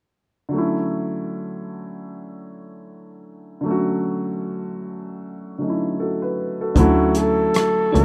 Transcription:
0.49 upright piano D3 F#3
0.54 upright piano A3 C#4
0.58 upright piano E4
3.61 upright piano D3 F#3
3.66 upright piano A3 C#4
3.71 upright piano F#4
5.58 upright piano D3 F#3 A3 C#4
5.63 upright piano D#4
5.69 upright piano E4
6.00 upright piano F#4 A4
6.22 upright piano B4
6.61 upright piano F#4 A4
6.75 double bass D2, upright piano D3 F#3 A3 C#4, kick, closed hi-hat
6.79 upright piano E4, flugelhorn F#4
7.15 flugelhorn A4, cross-stick, closed hi-hat
7.54 cross-stick, closed hi-hat
7.92 double bass C#2, clean electric guitar F#3 C#4 E4 A4, upright piano F#3 A3 C#4 D4, flugelhorn B4, closed hi-hat
7.97 upright piano F#4

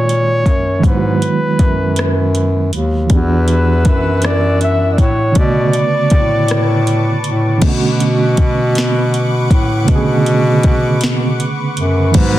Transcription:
Already playing: bass clarinet A#2, reed electric piano D#3 G#3 A#3 D#4 F#4, flugelhorn C#5
0.09 closed hi-hat
0.46 bass clarinet F#2, kick, closed hi-hat
0.80 reed electric piano D#3 G#3, kick
0.84 bass clarinet G#2, reed electric piano F#3 B3, flugelhorn B4, closed hi-hat
0.90 reed electric piano E4
0.97 reed electric piano F#4
1.22 closed hi-hat
1.59 bass clarinet F#2, kick, closed hi-hat
1.96 cross-stick, closed hi-hat
2.35 closed hi-hat
2.73 bass clarinet D#2, closed hi-hat
3.06 reed electric piano E3 G4, analog synth pad E4 F#5 E6, kick, closed hi-hat
3.11 bass clarinet E2, reed electric piano B3 D4, flugelhorn B4
3.17 reed electric piano F#4
3.48 closed hi-hat
3.85 bass clarinet F#2, kick, closed hi-hat
4.22 flugelhorn D5, cross-stick, closed hi-hat
4.61 flugelhorn E5, closed hi-hat
4.93 flugelhorn D5
4.98 bass clarinet A2, flugelhorn C#5, kick, closed hi-hat
5.32 reed electric piano D3 A3, analog synth pad B4 A5 C#6 D6, kick, closed hi-hat
5.37 bass clarinet B2, reed electric piano C#3 B3, flugelhorn D5
5.42 reed electric piano F#4
5.73 closed hi-hat
6.10 bass clarinet A2, kick, closed hi-hat
6.48 cross-stick, closed hi-hat
6.87 closed hi-hat
7.24 bass clarinet A2, closed hi-hat
7.58 reed electric piano D3 A3, analog synth pad B4 F#5, closed hi-hat
7.62 bass clarinet B2, reed electric piano B3, analog synth pad C#6 D6, kick, crash
7.66 reed electric piano C#4 F#4
8.00 closed hi-hat
8.37 kick, closed hi-hat
8.75 snare, closed hi-hat
9.14 closed hi-hat
9.50 bass clarinet A2, kick, closed hi-hat
9.85 reed electric piano C#3 A3, kick, closed hi-hat
9.89 bass clarinet B2, reed electric piano D3 B3 C#4
9.96 reed electric piano G#4
10.26 closed hi-hat
10.63 kick, closed hi-hat
11.01 snare, closed hi-hat
11.40 closed hi-hat
11.77 bass clarinet F#2, closed hi-hat
12.11 bass clarinet G#2, reed electric piano D#3 G#3, analog synth pad G#4 F#5 A#5 B5, kick, closed hi-hat, crash
12.17 reed electric piano F#3 B3, flugelhorn B4
12.22 reed electric piano F#4

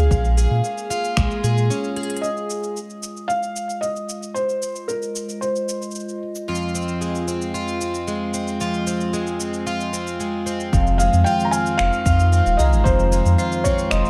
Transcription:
Already playing: twelve-string acoustic guitar G#3 C#4 F4 G#4, felt piano F5
0.11 sub bass A#1, twelve-string acoustic guitar A#2, kick, cabasa
0.25 cabasa
0.37 twelve-string acoustic guitar G#4, cabasa
0.51 sub bass A#2
0.64 twelve-string acoustic guitar C#4, cabasa
0.78 cabasa
0.90 twelve-string acoustic guitar F4, cabasa
1.04 cabasa
1.17 sub bass A#1, twelve-string acoustic guitar G#3, finger snap, kick, cabasa
1.31 cabasa
1.43 sub bass A#2, twelve-string acoustic guitar G#4, cabasa
1.58 cabasa
1.70 twelve-string acoustic guitar C#4, cabasa
1.84 cabasa
1.96 twelve-string acoustic guitar G#4, closed hi-hat
2.03 closed hi-hat
2.10 closed hi-hat
2.17 closed hi-hat
2.21 ambient pad G#3 F4 D#5, felt piano D#5, cabasa
2.37 cabasa
2.50 cabasa
2.63 cabasa
2.77 cabasa
2.90 cabasa
3.03 cabasa
3.17 cabasa
3.28 felt piano F5, cabasa
3.43 cabasa
3.56 cabasa
3.70 cabasa
3.81 felt piano D#5, cabasa
3.96 cabasa
4.09 cabasa
4.23 cabasa
4.34 felt piano C5, cabasa
4.49 cabasa
4.63 cabasa
4.76 cabasa
4.88 felt piano A#4, cabasa
5.02 cabasa
5.16 cabasa
5.29 cabasa
5.41 felt piano C5, cabasa
5.56 cabasa
5.69 cabasa
5.82 cabasa
5.91 cabasa
5.95 cabasa
6.00 cabasa
6.09 cabasa
6.35 cabasa
6.48 twelve-string acoustic guitar F2 F4
6.55 cabasa
6.62 cabasa
6.69 cabasa
6.75 twelve-string acoustic guitar C4, cabasa
6.82 cabasa
6.88 cabasa
7.01 twelve-string acoustic guitar G#3, cabasa
7.15 cabasa
7.28 twelve-string acoustic guitar C4, cabasa
7.42 cabasa
7.54 twelve-string acoustic guitar F4, cabasa
7.68 cabasa
7.81 twelve-string acoustic guitar C4, cabasa
7.94 cabasa
8.08 twelve-string acoustic guitar G#3, cabasa
8.34 twelve-string acoustic guitar C4, cabasa
8.48 cabasa
8.60 twelve-string acoustic guitar F2 F4, cabasa
8.74 cabasa
8.87 twelve-string acoustic guitar C4, cabasa
9.01 cabasa
9.13 twelve-string acoustic guitar G#3, cabasa
9.27 cabasa
9.40 twelve-string acoustic guitar C4, cabasa
9.54 cabasa
9.67 twelve-string acoustic guitar F4, cabasa
9.80 cabasa
9.93 twelve-string acoustic guitar C4, cabasa
10.07 cabasa
10.20 twelve-string acoustic guitar G#3, cabasa
10.46 twelve-string acoustic guitar C4, cabasa
10.60 cabasa
10.73 sub bass F1, twelve-string acoustic guitar F2, ambient pad D#3 G#3 F4, vibraphone F5, kick, cabasa
10.87 cabasa
10.98 twelve-string acoustic guitar G#3, felt piano F5, cabasa
11.13 sub bass F2, cabasa
11.24 twelve-string acoustic guitar F4, felt piano G5, cabasa
11.40 cabasa
11.45 felt piano A#5
11.51 twelve-string acoustic guitar C4, felt piano G#5, vibraphone F6, cabasa
11.66 cabasa
11.78 sub bass F1, twelve-string acoustic guitar D#3, felt piano F5, finger snap, cabasa
11.93 cabasa
12.06 sub bass F2, twelve-string acoustic guitar F4, vibraphone F5, kick, cabasa
12.20 cabasa
12.32 twelve-string acoustic guitar C4, cabasa
12.46 sub bass D#1, cabasa
12.57 sub bass C2, twelve-string acoustic guitar G#3, felt piano D#5, vibraphone A#5, cabasa
12.72 sub bass G#1, cabasa
12.84 sub bass F1, twelve-string acoustic guitar F2, felt piano C5, kick, cabasa
13.00 cabasa
13.12 twelve-string acoustic guitar G#3, cabasa
13.25 sub bass F2, cabasa
13.38 twelve-string acoustic guitar F4, vibraphone C5, cabasa
13.52 cabasa
13.64 twelve-string acoustic guitar C4, felt piano C#5, kick, cabasa
13.79 cabasa
13.90 sub bass F1, twelve-string acoustic guitar D#3, felt piano D#5, vibraphone C6, finger snap, cabasa
14.05 cabasa

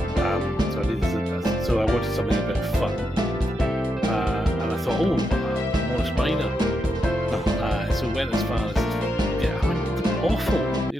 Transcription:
Already playing: fingered electric bass E1, tonewheel organ F3 C4 E4 A4, string section E4 A4, electric slide guitar A4
0.00 string section C4 D4
0.07 snare
0.16 fingered electric bass F1, grand piano C4 F4 A4 D5, tonewheel organ D4, electric slide guitar F4, kick, closed hi-hat
0.41 electric slide guitar G4, closed hi-hat
0.59 fingered electric bass D2, grand piano C4 F4 A4 D5, kick, snare, closed hi-hat
0.83 fingered electric bass C2, kick, closed hi-hat
1.02 fingered electric bass F2, grand piano C4 F4 A4 E5, electric slide guitar A4, kick, closed hi-hat
1.26 closed hi-hat
1.43 fingered electric bass F1, grand piano C4 F4 A4 D5, electric slide guitar C5, snare, closed hi-hat
1.68 fingered electric bass F#1, kick, closed hi-hat
1.87 fingered electric bass G1, grand piano G2 A#3 F4 G4 D5, tonewheel organ A#3 G4, electric slide guitar A#4, kick, closed hi-hat
2.12 closed hi-hat
2.29 fingered electric bass A#1, grand piano A#3 F4 G4 C5, electric slide guitar D5, kick, snare, closed hi-hat
2.55 fingered electric bass A1, electric slide guitar D5, kick, closed hi-hat
2.73 fingered electric bass G1, grand piano G2 B3 F4 A4 E5, tonewheel organ B3 E4 A4, electric slide guitar C5, kick, closed hi-hat
2.86 snare
2.98 fingered electric bass F1, electric slide guitar B4, closed hi-hat
3.16 fingered electric bass A#1, grand piano B3 F4 A4 E5, electric slide guitar G4, snare, closed hi-hat
3.41 fingered electric bass B1, kick, closed hi-hat
3.59 fingered electric bass C2, grand piano C3 C4 E4 G4 E5, tonewheel organ E3 G3 C4 G4, electric slide guitar A4, kick, closed hi-hat
3.84 closed hi-hat
3.97 electric slide guitar C5
4.02 fingered electric bass A#1, grand piano C4 E4 G4 G5, electric slide guitar A#4, snare, closed hi-hat
4.27 fingered electric bass A1, kick, closed hi-hat
4.44 fingered electric bass E2, grand piano C4 E4 G4 A#4, kick, closed hi-hat
4.58 snare
4.70 closed hi-hat
4.87 fingered electric bass A#1, grand piano C4 E4 G4 G5, snare
5.03 mid tom
5.13 fingered electric bass B1
5.17 snare
5.31 fingered electric bass C2, grand piano C3 A#3 E4 G4 C5, tonewheel organ A#3, electric slide guitar C5, kick, closed hi-hat
5.56 string section G4 A#4 E5, closed hi-hat
5.74 fingered electric bass D2, grand piano A#3 E4 G4 C5, electric slide guitar E5, kick, snare, closed hi-hat
5.98 fingered electric bass E2, electric slide guitar E5, kick, closed hi-hat
6.16 fingered electric bass C2, grand piano A#3 E4 G4 A4, string section E4 G4 C5, electric slide guitar D5, kick, closed hi-hat
6.29 snare
6.41 electric slide guitar C5, closed hi-hat
6.59 fingered electric bass D#1, grand piano A#3 E4 G4 C5, string section A#4, electric slide guitar A#4, snare, closed hi-hat
6.84 fingered electric bass E1, string section E4 A4 C5, kick, closed hi-hat
6.94 snare
7.03 fingered electric bass F1, tonewheel organ F3 E4 C5, grand piano A3 E4 F4 C5, electric slide guitar C5, kick, closed hi-hat
7.28 closed hi-hat
7.46 fingered electric bass G1, grand piano A3 E4 F4 C5, electric slide guitar D5, kick, snare, closed hi-hat
7.71 fingered electric bass A1, kick, closed hi-hat
7.88 fingered electric bass F1, grand piano A3 E4 F4 C5, kick, closed hi-hat
8.03 snare
8.14 closed hi-hat
8.31 fingered electric bass G#1, grand piano A3 E4 F4 D5, snare, closed hi-hat
8.57 fingered electric bass A1, kick, closed hi-hat
8.66 snare
8.75 fingered electric bass A#1, grand piano A#2 A3 D4 F4 A#4, tonewheel organ D4, kick, closed hi-hat
9.00 string section D4 F4 A#4, electric slide guitar C5, closed hi-hat
9.18 fingered electric bass G1, grand piano A3 D4 F4 G4, kick, snare, closed hi-hat
9.43 fingered electric bass A1, kick, closed hi-hat
9.61 fingered electric bass C2, grand piano A3 D4 F4 G4, string section D4 F4 A4, electric slide guitar A4, kick, closed hi-hat
9.74 electric slide guitar A#4, snare
9.85 string section A3 D4 F4, closed hi-hat
10.04 fingered electric bass A#1, grand piano A3 D4 F4 G4, electric slide guitar C5, snare, closed hi-hat
10.17 electric slide guitar D5
10.28 fingered electric bass B1, string section G3 C4 E4, electric slide guitar E5, kick, closed hi-hat
10.39 snare
10.46 fingered electric bass C2, grand piano C3 G3 C4 E4 C5, tonewheel organ E3 G3 C4 G4, kick, snare
10.72 snare

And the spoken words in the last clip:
Um, so I needed, a, so I wanted something a bit fun. Uh, and I thought, oh, uh, Morris Minor. uh-huh. Uh, so went as far as get. I mean, the awful, you